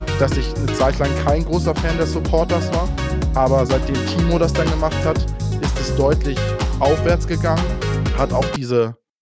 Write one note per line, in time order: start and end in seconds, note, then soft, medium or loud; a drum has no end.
0.00 8.56 D#3 medium
0.00 8.56 F#3 medium
0.00 5.12 A#3 medium
0.00 5.12 C#4 medium
0.00 1.03 F4 medium
0.07 0.31 F#1 medium
0.07 0.16 D#3 medium
0.07 0.22 D#4 loud
0.07 0.22 F#4 medium
0.07 0.22 A#4 loud
0.07 open hi-hat medium
0.07 tambourine medium
0.07 shaker medium
0.19 0.28 C#4 medium
0.19 closed hi-hat medium
0.19 tambourine soft
0.19 shaker medium
0.31 0.40 A#3 medium
0.31 0.54 D#4 medium
0.31 0.54 F#4 medium
0.31 0.54 A#4 loud
0.31 kick loud
0.31 closed hi-hat medium
0.31 tambourine soft
0.31 shaker medium
0.44 0.52 F#4 loud
0.44 closed hi-hat medium
0.44 tambourine medium
0.44 shaker medium
0.56 0.72 G#1 loud
0.56 0.64 C#4 medium
0.56 open hi-hat medium
0.56 shaker soft
0.68 0.90 D#4 loud
0.68 0.90 F#4 medium
0.68 0.90 G#4 loud
0.68 0.77 D#5 medium
0.68 closed hi-hat soft
0.68 tambourine soft
0.68 shaker medium
0.80 1.04 A#1 loud
0.80 0.89 D#3 medium
0.80 kick loud
0.80 snare loud
0.80 clap loud
0.80 closed hi-hat medium
0.80 tambourine medium
0.80 shaker medium
0.92 1.01 C#4 medium
0.92 closed hi-hat medium
0.92 shaker medium
1.04 1.36 D#2 loud
1.04 1.13 A#3 medium
1.04 1.72 D#4 medium
1.04 1.72 F#4 medium
1.04 2.96 F#4 loud
1.04 1.72 C#5 loud
1.04 open hi-hat medium
1.04 tambourine medium
1.04 shaker medium
1.16 1.25 F#4 loud
1.16 closed hi-hat medium
1.16 tambourine soft
1.16 shaker medium
1.28 1.37 D#3 medium
1.28 kick loud
1.28 closed hi-hat medium
1.28 tambourine soft
1.28 shaker medium
1.41 closed hi-hat medium
1.41 shaker medium
1.53 1.68 D#2 loud
1.53 1.61 A#3 medium
1.53 open hi-hat medium
1.53 tambourine soft
1.53 shaker medium
1.65 1.73 F#4 loud
1.65 closed hi-hat soft
1.65 shaker medium
1.77 1.93 C#2 medium
1.77 1.85 C#4 medium
1.77 kick loud
1.77 snare medium
1.77 clap loud
1.77 closed hi-hat medium
1.77 tambourine medium
1.77 shaker medium
1.89 2.26 D#4 medium
1.89 2.26 F#4 medium
1.89 2.26 C#5 loud
1.89 1.97 D#5 medium
1.89 closed hi-hat medium
1.89 shaker medium
2.01 2.25 D#2 medium
2.01 2.10 D#3 medium
2.01 open hi-hat medium
2.01 tambourine medium
2.01 shaker medium
2.13 2.22 C#4 medium
2.13 closed hi-hat medium
2.13 tambourine soft
2.13 shaker medium
2.25 2.34 A#3 medium
2.25 kick loud
2.25 closed hi-hat medium
2.25 tambourine soft
2.25 shaker medium
2.37 2.46 F#4 loud
2.37 closed hi-hat medium
2.37 tambourine medium
2.37 shaker medium
2.49 2.65 F#2 loud
2.49 2.58 C#4 medium
2.49 2.79 D#4 medium
2.49 2.79 F#4 medium
2.49 2.79 C#5 loud
2.49 open hi-hat medium
2.49 shaker soft
2.61 2.70 D#5 medium
2.61 closed hi-hat medium
2.61 tambourine soft
2.61 shaker medium
2.73 2.82 D#3 medium
2.73 kick loud
2.73 snare loud
2.73 clap loud
2.73 closed hi-hat medium
2.73 tambourine medium
2.73 shaker medium
2.86 2.94 C#2 loud
2.86 2.94 C#4 medium
2.86 closed hi-hat medium
2.86 shaker medium
2.98 3.06 C2 loud
2.98 3.06 A#3 medium
2.98 3.42 D#4 loud
2.98 3.42 F#4 medium
2.98 5.13 G#4 medium
2.98 3.43 C#5 loud
2.98 open hi-hat medium
2.98 tambourine medium
2.98 shaker soft
3.10 3.18 C#2 medium
3.10 3.18 F#4 loud
3.10 closed hi-hat medium
3.10 tambourine soft
3.10 shaker medium
3.22 3.38 D#2 loud
3.22 3.31 D#3 medium
3.22 kick loud
3.22 closed hi-hat medium
3.22 tambourine soft
3.22 shaker medium
3.34 closed hi-hat medium
3.34 shaker medium
3.46 3.62 D#2 loud
3.46 3.55 A#3 medium
3.46 open hi-hat medium
3.46 tambourine soft
3.46 shaker medium
3.58 3.67 F#4 loud
3.58 closed hi-hat soft
3.58 tambourine soft
3.58 shaker medium
3.70 3.95 D#2 medium
3.70 3.79 C#4 medium
3.70 3.85 D#4 medium
3.70 3.85 F#4 medium
3.70 3.85 C#5 loud
3.70 kick loud
3.70 snare medium
3.70 clap loud
3.70 closed hi-hat medium
3.70 tambourine medium
3.70 shaker medium
3.82 3.91 D#5 medium
3.82 closed hi-hat medium
3.82 shaker medium
3.94 4.18 F#2 medium
3.94 4.03 D#3 medium
3.94 4.09 D#4 loud
3.94 4.09 F#4 medium
3.94 4.10 C#5 loud
3.94 open hi-hat medium
3.94 tambourine medium
3.94 shaker medium
4.06 4.15 C#4 medium
4.06 clap medium
4.06 closed hi-hat medium
4.06 tambourine soft
4.06 shaker medium
4.18 4.27 A#3 medium
4.18 4.41 D#4 medium
4.18 4.41 F#4 medium
4.18 4.41 C#5 loud
4.18 kick loud
4.18 closed hi-hat medium
4.18 tambourine soft
4.18 shaker medium
4.31 4.39 F#4 loud
4.31 closed hi-hat medium
4.31 tambourine medium
4.31 shaker medium
4.43 4.67 C#2 loud
4.43 4.52 C#4 medium
4.43 open hi-hat medium
4.43 shaker soft
4.55 4.77 D#4 loud
4.55 4.77 F#4 medium
4.55 4.77 C5 loud
4.55 4.64 D#5 medium
4.55 closed hi-hat soft
4.55 tambourine soft
4.55 shaker medium
4.67 4.83 D#2 loud
4.67 4.76 D#3 medium
4.67 kick loud
4.67 snare loud
4.67 clap loud
4.67 closed hi-hat medium
4.67 tambourine medium
4.67 shaker medium
4.79 4.88 C#4 medium
4.79 closed hi-hat medium
4.79 shaker medium
4.91 5.07 F#1 medium
4.91 5.00 A#3 medium
4.91 5.15 D#4 loud
4.91 5.16 F#4 medium
4.91 5.16 C#5 loud
4.91 open hi-hat medium
4.91 tambourine medium
4.91 shaker medium
5.03 5.12 F#4 loud
5.03 closed hi-hat medium
5.03 shaker medium
5.16 5.31 G#1 loud
5.16 5.24 D#3 medium
5.16 8.56 G#3 medium
5.16 8.56 F#4 medium
5.16 8.56 C5 medium
5.16 kick loud
5.16 closed hi-hat medium
5.16 tambourine soft
5.16 shaker medium
5.28 closed hi-hat medium
5.28 shaker medium
5.40 5.56 G#1 loud
5.40 5.48 G#3 medium
5.40 open hi-hat medium
5.40 tambourine soft
5.40 shaker medium
5.52 5.60 F#4 loud
5.52 closed hi-hat soft
5.52 tambourine soft
5.52 shaker medium
5.64 5.80 A#1 medium
5.64 5.73 C4 medium
5.64 kick loud
5.64 snare medium
5.64 clap loud
5.64 closed hi-hat medium
5.64 tambourine medium
5.64 shaker medium
5.76 6.13 F#4 medium
5.76 6.13 G#4 medium
5.76 6.13 C5 loud
5.76 5.85 D#5 medium
5.76 closed hi-hat medium
5.76 shaker medium
5.88 6.12 C2 medium
5.88 5.97 D#3 medium
5.88 open hi-hat medium
5.88 tambourine medium
5.88 shaker medium
6.00 6.09 C4 medium
6.00 closed hi-hat medium
6.00 tambourine soft
6.00 shaker medium
6.12 6.21 G#3 medium
6.12 kick loud
6.12 closed hi-hat medium
6.12 tambourine soft
6.12 shaker medium
6.24 6.33 F#4 loud
6.24 closed hi-hat medium
6.24 tambourine medium
6.24 shaker medium
6.36 6.52 G#1 medium
6.36 6.45 C4 medium
6.36 6.66 F#4 medium
6.36 6.66 G#4 medium
6.36 6.66 C5 loud
6.36 open hi-hat medium
6.36 shaker soft
6.48 6.57 D#5 medium
6.48 closed hi-hat medium
6.48 tambourine soft
6.48 shaker medium
6.60 6.69 D#3 medium
6.60 kick loud
6.60 snare loud
6.60 clap loud
6.60 closed hi-hat medium
6.60 tambourine medium
6.60 shaker medium
6.73 6.81 G#1 medium
6.73 6.81 C4 medium
6.73 closed hi-hat medium
6.73 shaker medium
6.85 6.93 F1 medium
6.85 6.93 G#3 medium
6.85 7.29 F#4 medium
6.85 7.30 G#4 medium
6.85 7.30 D#5 loud
6.85 open hi-hat medium
6.85 tambourine medium
6.85 shaker medium
6.97 7.05 F#1 medium
6.97 7.05 F#4 loud
6.97 closed hi-hat medium
6.97 shaker medium
7.09 7.25 G#1 loud
7.09 7.18 D#3 medium
7.09 kick loud
7.09 closed hi-hat medium
7.09 tambourine soft
7.09 shaker medium
7.21 closed hi-hat medium
7.21 shaker medium
7.33 7.59 G#1 loud
7.33 7.42 G#3 medium
7.33 open hi-hat medium
7.33 tambourine soft
7.33 shaker medium
7.45 7.54 F#4 loud
7.45 closed hi-hat soft
7.45 tambourine soft
7.45 shaker medium
7.57 7.73 C2 loud
7.57 7.66 C4 medium
7.57 7.72 F#4 medium
7.57 7.72 G#4 medium
7.57 7.72 C5 loud
7.57 kick loud
7.57 snare medium
7.57 clap loud
7.57 closed hi-hat medium
7.57 tambourine medium
7.57 shaker medium
7.69 7.78 D#5 medium
7.69 closed hi-hat medium
7.69 shaker medium
7.81 8.05 G#1 loud
7.81 7.90 D#3 medium
7.81 7.96 F#4 loud
7.81 7.97 G#4 medium
7.81 7.97 A#4 loud
7.81 open hi-hat medium
7.81 tambourine medium
7.81 shaker medium
7.94 8.02 C4 medium
7.94 closed hi-hat medium
7.94 tambourine soft
7.94 shaker medium
8.06 8.14 G#3 medium
8.06 8.28 F#4 medium
8.06 8.28 G#4 medium
8.06 8.28 A#4 loud
8.06 kick loud
8.06 closed hi-hat medium
8.06 tambourine soft
8.06 shaker medium
8.18 8.27 F#4 loud
8.18 closed hi-hat medium
8.18 tambourine medium
8.18 shaker medium
8.30 8.46 A#1 loud
8.30 8.39 C4 medium
8.30 open hi-hat medium
8.30 shaker soft
8.42 8.56 F#4 loud
8.42 8.56 G#4 medium
8.42 8.56 C5 loud
8.42 8.51 D#5 medium
8.42 closed hi-hat medium
8.42 shaker medium